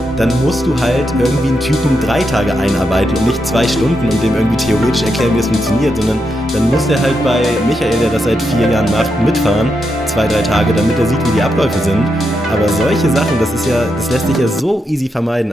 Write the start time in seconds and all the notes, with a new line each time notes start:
Already playing: C2 C3 E3 G3 C4 E4 G4 B4 E5, sub drop
0.30 open hi-hat
0.78 open hi-hat
1.02 B4
1.14 C4
1.25 C4, open hi-hat
1.38 B4
1.49 C4
1.62 C4
1.73 C4, open hi-hat
1.86 A4
2.21 open hi-hat
2.68 open hi-hat
2.92 C2 C3 E3 G3 A3 C4 E4 G4 A4 E5
3.05 A3
3.16 A3, open hi-hat
3.28 G4
3.40 A3
3.52 A3
3.63 A3, open hi-hat
3.76 E4
4.11 open hi-hat
4.59 open hi-hat
4.83 A4
4.95 A3
5.06 A3, open hi-hat
5.19 C5
5.30 A3
5.43 A3
5.54 A3, open hi-hat
5.67 D5
6.01 open hi-hat
6.49 open hi-hat
6.73 D2 D3 F3 C4 D4 F4 A4 C5 F5
6.85 D4
6.97 D4, open hi-hat, low conga
7.09 C5
7.21 D4
7.33 D4
7.44 D4, open hi-hat
7.57 B4
7.92 open hi-hat, high bongo
8.40 open hi-hat, high conga
8.52 high bongo
8.63 C5
8.76 D4, high bongo
8.87 D4, open hi-hat, low conga
8.99 C5
9.11 D4
9.23 D4
9.35 D4, open hi-hat
9.47 B4
9.82 open hi-hat
10.30 open hi-hat
10.42 high bongo
10.54 E2 E3 G3 B3 D4 E4 G4 B4 E5
10.66 E4
10.78 E4, open hi-hat, low conga
10.90 B4
11.01 E4
11.14 E4
11.25 E4, open hi-hat
11.38 A4
11.73 open hi-hat, high bongo
12.20 open hi-hat, high conga
12.33 high bongo
12.44 A3 B4
12.57 E4, high bongo
12.68 E4, open hi-hat, low conga
12.80 B4
12.92 E4
13.04 E4, high conga
13.16 E4, open hi-hat
13.28 D5, open hi-hat
13.63 open hi-hat
14.11 open hi-hat
14.23 high bongo, high conga, low conga
14.35 C3 E3 G3 C4 E4 G4 A4 B4 E5 A5, kick, closed hi-hat, riser
14.47 C4, closed hi-hat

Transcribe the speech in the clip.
dann musst du halt irgendwie einen Typen drei Tage einarbeiten und nicht zwei Stunden und dem irgendwie theoretisch erklären, wie es funktioniert, sondern dann muss der halt bei Michael, der das seit vier Jahren macht, mitfahren, zwei, drei Tage, damit er sieht, wie die Abläufe sind. Aber solche Sachen, das ist ja, das lässt sich ja so easy vermeiden.